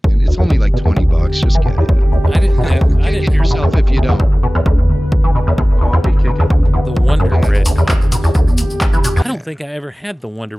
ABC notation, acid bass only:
X:1
M:4/4
L:1/16
Q:1/4=130
K:Em
V:1 name="Acid bass" clef=bass
E,, z D,, E,, E,, z B,, E,, D,, E,, D,, z2 E, B,, E,, | E,, z D,, E,, E,, z B,, E,, D,, E,, D,, z2 E, B,, E,, | E,, z D,, E,, E,, z B,, E,, D,, E,, D,, z2 E, B,, E,, | E,, z D,, E,, E,, z B,, E,, D,, E,, E,, z2 E,, F,, E,, |
E,, z D,, E,, E,, z B,, E,, D,, E,, D,, z2 E, B,, E,, |]